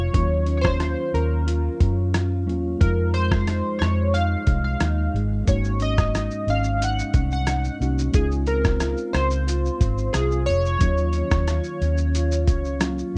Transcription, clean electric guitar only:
0.00 0.79 F4 medium
0.13 2.83 D#3 medium
0.47 1.12 C#4 medium
0.80 1.46 F4 medium
1.13 1.78 C#4 medium
1.47 2.14 F4 medium
1.80 2.46 C#4 medium
2.14 3.48 F4 medium
2.47 2.87 C#4 medium
2.80 5.47 F2 medium
3.15 3.82 G#3 medium
3.48 4.14 D#4 medium
3.82 4.47 G#3 medium
4.14 4.80 D#4 medium
4.47 5.15 G#3 soft
4.81 5.84 D#4 medium
5.15 5.80 G#3 medium
5.47 8.14 G#2 medium
5.81 6.48 C#4 medium
6.14 6.79 D#4 medium
6.49 7.14 C#4 medium
6.80 7.47 D#4 medium
7.14 7.81 C#4 medium
7.48 8.21 D#4 medium
7.82 8.47 C#4 medium
8.48 9.13 C4 medium
8.81 9.47 F4 medium
9.14 9.80 C4 medium
9.47 10.14 F4 medium
9.81 10.48 C4 medium
10.14 11.48 F4 medium
10.81 13.18 D#3 medium
11.16 11.82 C#4 medium
11.49 12.15 F4 medium
11.82 12.49 C#4 medium
12.15 12.82 F4 medium
12.49 13.15 C#4 soft
12.82 13.18 F4 medium

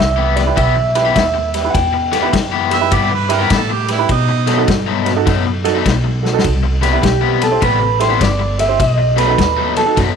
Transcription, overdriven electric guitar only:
0.16 0.40 E3 medium
0.16 0.39 B3 medium
0.16 0.39 E4 medium
0.16 0.39 G4 medium
0.56 0.76 E3 medium
0.56 0.74 B3 medium
0.56 0.74 E4 medium
0.56 0.74 G4 medium
0.75 muted overdriven electric guitar stroke soft
1.05 1.22 E3 medium
1.05 1.22 B3 medium
1.05 1.22 E4 medium
1.05 1.21 G4 medium
1.34 muted overdriven electric guitar stroke medium
1.93 muted overdriven electric guitar stroke soft
2.12 2.26 E3 medium
2.12 2.26 B3 loud
2.12 2.26 E4 medium
2.12 2.26 G4 medium
2.33 muted overdriven electric guitar stroke soft
2.52 2.75 E3 medium
2.52 2.74 B3 medium
2.52 2.74 E4 medium
2.52 2.74 G4 medium
2.91 3.11 E3 medium
2.91 3.10 B3 medium
2.91 3.10 E4 medium
2.91 3.09 G4 medium
3.11 muted overdriven electric guitar stroke medium
3.39 3.56 E3 medium
3.39 3.56 B3 medium
3.39 3.56 E4 medium
3.39 3.56 G4 medium
3.70 muted overdriven electric guitar stroke soft
4.28 muted overdriven electric guitar stroke soft
4.47 4.61 B2 medium
4.47 4.61 F#3 medium
4.47 4.61 A3 medium
4.47 4.61 D#4 medium
4.68 muted overdriven electric guitar stroke soft
4.87 5.10 B2 medium
4.87 5.09 F#3 medium
4.87 5.09 A3 medium
4.87 5.09 D#4 medium
5.26 5.45 B2 medium
5.26 5.45 F#3 medium
5.26 5.45 A3 medium
5.26 5.44 D#4 medium
5.45 muted overdriven electric guitar stroke medium
5.75 5.92 B2 medium
5.75 5.92 F#3 medium
5.75 5.91 A3 medium
5.75 5.91 D#4 medium
6.04 muted overdriven electric guitar stroke medium
6.63 muted overdriven electric guitar stroke soft
6.82 6.95 C3 medium
6.82 6.96 G3 medium
6.82 6.96 B3 medium
6.82 6.96 E4 loud
7.02 muted overdriven electric guitar stroke medium
7.21 7.44 C3 medium
7.21 7.44 G3 medium
7.21 7.44 B3 medium
7.21 7.44 E4 medium
7.61 7.80 C3 medium
7.61 7.80 G3 medium
7.61 7.79 B3 medium
7.61 7.79 E4 loud
7.80 muted overdriven electric guitar stroke medium
8.09 8.26 C3 medium
8.09 8.26 G3 medium
8.09 8.26 B3 medium
8.09 8.26 E4 medium
8.39 muted overdriven electric guitar stroke medium
8.98 muted overdriven electric guitar stroke soft
9.16 9.30 B2 medium
9.16 9.31 F#3 medium
9.16 9.31 A3 medium
9.16 9.31 D#4 loud
9.38 muted overdriven electric guitar stroke soft
9.57 9.80 B2 medium
9.57 9.80 F#3 medium
9.57 9.79 A3 medium
9.57 9.79 D#4 medium
9.97 10.16 B2 medium
9.97 10.16 F#3 medium
9.97 10.16 A3 medium
9.97 10.15 D#4 medium

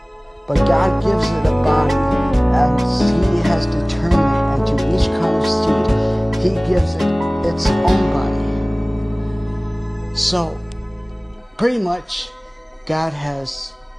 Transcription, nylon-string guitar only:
0.56 1.42 A2 soft
0.56 1.00 G#3 soft
0.56 1.00 C#4 soft
0.56 1.00 F#4 soft
1.22 1.63 B3 soft
1.22 1.63 E4 medium
1.22 1.63 A4 medium
1.44 2.10 F#3 soft
1.66 2.07 B3 medium
1.66 2.07 E4 medium
1.66 2.08 A4 medium
2.11 2.96 F#3 soft
2.11 2.97 A3 soft
2.11 2.97 D4 medium
2.33 3.20 B2 soft
2.99 3.41 G#3 medium
2.99 3.41 D4 medium
2.99 3.41 E4 medium
3.23 4.09 A#2 medium
3.44 4.07 G#3 medium
3.44 4.07 D4 medium
3.44 4.08 E4 medium
4.11 4.98 A2 soft
4.11 4.74 G#3 soft
4.11 4.74 C#4 soft
4.11 4.75 F#4 medium
4.78 5.19 C#4 medium
4.78 5.19 F#4 medium
5.00 5.86 E3 soft
5.22 5.63 C#4 medium
5.22 5.63 F#4 medium
5.67 5.85 G#3 soft
5.67 5.85 C#4 medium
5.67 5.86 F#4 medium
5.89 6.75 A2 soft
5.89 6.52 C#4 soft
5.89 6.52 F#4 soft
6.55 6.96 C#4 soft
6.55 6.96 F#4 medium
6.77 7.63 E3 soft
6.99 7.62 G#3 medium
6.99 7.62 C#4 medium
6.99 7.62 F#4 medium
7.63 7.84 A2 soft
7.63 7.87 G#3 soft
7.68 7.88 C#4 soft
7.68 7.90 F#4 medium
7.85 11.35 A2 medium
7.85 11.37 G#3 medium
7.85 11.39 C#4 medium
7.91 11.41 F#4 medium

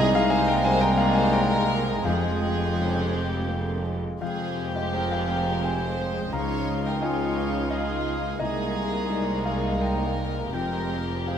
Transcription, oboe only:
0.00 2.07 A#5 medium
2.06 3.89 G5 medium
4.22 5.60 G5 medium
5.64 6.32 G5 soft
6.33 7.00 F5 soft
7.01 7.69 F5 medium
7.70 8.41 F5 medium
8.40 10.55 A#5 medium
10.54 11.02 G5 soft
11.28 11.38 G5 soft

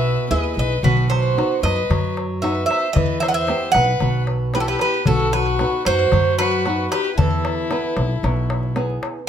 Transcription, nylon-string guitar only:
0.00 0.29 B2 medium
0.30 0.73 B3 soft
0.30 0.73 E4 soft
0.30 0.73 G#4 medium
0.84 1.35 B2 medium
1.37 1.80 B3 soft
1.37 1.80 D#4 soft
1.37 1.80 F#4 medium
1.90 2.41 F#3 medium
2.42 2.85 B3 soft
2.42 2.85 D#4 soft
2.42 2.85 F#4 medium
2.96 3.47 E3 medium
3.49 3.91 B3 soft
3.49 3.91 E4 soft
3.49 3.91 G4 medium
4.02 4.53 B2 medium
4.55 4.97 B3 medium
4.55 4.97 E4 soft
4.55 4.97 G4 medium
5.08 5.59 B2 medium
5.60 6.02 B3 medium
5.60 6.02 D#4 soft
5.60 6.03 F#4 medium
6.13 6.64 F#3 medium
6.66 7.08 B3 soft
6.66 7.08 D#4 soft
6.66 7.08 F#4 medium
7.19 7.70 E3 medium
7.71 8.13 B3 soft
7.71 8.13 E4 soft
7.71 8.13 B4 medium
8.24 8.74 B2 medium
8.76 9.18 B3 soft
8.76 9.18 E4 soft
8.76 9.18 G#4 soft

